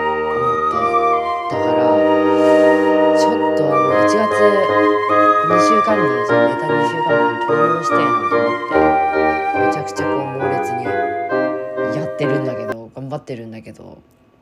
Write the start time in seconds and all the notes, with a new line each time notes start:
Already playing: D#2 G4 A#4 D#5 A#5
0.31 D#6
0.72 F4 D6
1.13 C6
1.51 G2 D#4 A#4 D#5 A#5
3.71 D6
3.89 G#2 D#4 G#4 D#5 C6
4.30 G#2 D#4 G#4 D#5
4.69 G#2 D#4 G#4 D#5
5.09 G#2 D#4 G#4 D#5 D#6
5.49 G#2 D#4 G#4 D#5 D6
5.88 G#2 D#4 G#4 D#5 C6
6.29 A#2 D4 F4 A#4 A#5
6.68 A#2 D4 F4 A#4
7.09 A#2 D4 F4 A#4
7.48 A#2 D4 F4 A#4 D#6
7.90 A#2 D4 F4 A#4 D6
8.31 A#2 D4 F4 A#4 C6
8.71 D#2 D#4 G4 A#4 G5
9.12 D#2 D#4 A#4
9.16 G4
9.54 G2 D#4 C5
9.59 G4
9.96 G2 D#4 G4 C5 A#5
10.20 G#5
10.39 G2 F4 G#4 B4 G5
10.83 G2 F4 G#4 B4 F5
11.29 C3 D#4 G4 C5 D#5
11.77 C3 D#4 G4 C5
12.23 C3 D#4 G4 C5
12.68 C3 C5